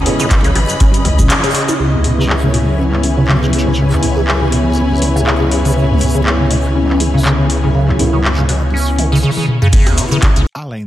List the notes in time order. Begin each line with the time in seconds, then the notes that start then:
Already playing: C#3 C#4 E4 B4 D#5 B5
0.06 C#3 B3 C#4 E4 G#4, open hi-hat
0.20 C#3, cross-stick, closed hi-hat, shaker
0.31 kick, clap, closed hi-hat, shaker
0.44 C#2 C#3, closed hi-hat, shaker
0.55 G#1 B2, cross-stick, open hi-hat
0.69 closed hi-hat, shaker
0.80 C#4, kick, cross-stick, closed hi-hat, shaker
0.94 closed hi-hat, shaker
1.05 C#2, cross-stick, open hi-hat
1.19 C#3, kick, closed hi-hat, shaker
1.30 C#4, clap, closed hi-hat, shaker
1.44 C#3, cross-stick, closed hi-hat, shaker
1.55 open hi-hat
1.68 E4, cross-stick, open hi-hat, shaker
1.79 C#2 C#3 B3 E4
1.93 C#2
2.04 C#3 B4, open hi-hat
2.18 C#3 G#5
2.29 clap
2.43 C#3 C#5
2.54 B2, open hi-hat
2.79 C#4
2.93 clap
3.03 C#3 B3 C#4 E4 G#4, open hi-hat
3.17 C#3
3.28 C#3, clap
3.42 C#3
3.53 open hi-hat
3.67 C#3
3.78 C#3
3.91 C#2, clap
4.03 C#3 B3 C#4 E4 G#4, open hi-hat
4.16 C#3
4.28 clap
4.41 C#3
4.52 B2, open hi-hat
4.77 C#4
5.02 C#3, open hi-hat
5.15 C#3
5.27 C#3, clap
5.40 C#3
5.51 open hi-hat
5.65 C#3, open hi-hat
5.76 C#3
5.90 C#2
6.01 C#3, open hi-hat
6.15 C#3
6.26 clap
6.39 C#3
6.50 B2, open hi-hat
6.75 C#4
6.89 clap
7.00 C#3 B3 C#4 E4 G#4, open hi-hat
7.14 C#3
7.25 C#3, clap
7.39 C#3
7.50 open hi-hat
7.63 C#3
7.75 C#3
7.88 C#2, clap
7.99 C#3 B3 C#4 E4 G#4, open hi-hat
8.13 C#3
8.24 clap
8.38 C#3
8.49 B2, open hi-hat
8.74 C#4
8.98 C#3, open hi-hat
9.12 C#3
9.23 C#3
9.37 C#3, high tom
9.48 mid tom
9.62 C#3, mid tom
9.73 C#3 B3 E4, kick, closed hi-hat, crash, shaker
9.87 C#2, cross-stick, closed hi-hat, shaker
9.98 C#3, open hi-hat, shaker
10.11 C#3, shaker
10.22 kick, cross-stick, clap, closed hi-hat, shaker
10.36 C#2 C#3, closed hi-hat, shaker